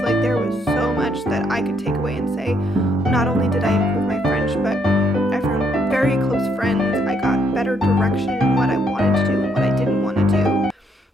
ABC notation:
X:1
M:2/4
L:1/16
Q:"Swing 16ths" 1/4=101
K:G
V:1 name="Grand piano"
d2 ^c2 d2 A2 | G8- | G4 f e2 d | e =f2 e d c2 d |
d2 B3 d e d | c2 e3 d e f | g4 a g2 f | g a2 g _e d2 e |
_e2 c3 e g f |]
V:2 name="Grand piano" clef=bass
[A,,,A,,]2 [G,A,E]2 [D,,D,]2 [F,CD]2 | [G,,,G,,]2 [G,B,D]2 [D,,D,]2 [G,B,D]2 | [G,,,G,,]2 [F,,,F,,]2 [E,,,E,,]2 [F,,,F,,]2 | [G,,,G,,]2 [G,B,D]2 [D,,D,]2 [G,B,D]2 |
[G,,,G,,]2 [G,B,D]2 [D,,D,]2 [G,B,D]2 | [C,,C,]2 [G,CE]2 [G,,,G,,]2 [G,CE]2 | [C,,C,]2 [G,CE]2 [G,,,G,,]2 [G,CE]2 | [C,,C,]2 [G,C_E]2 [G,,,G,,]2 [G,CE]2 |
[C,,C,]2 [G,C_E]2 [G,,,G,,]2 [G,CE]2 |]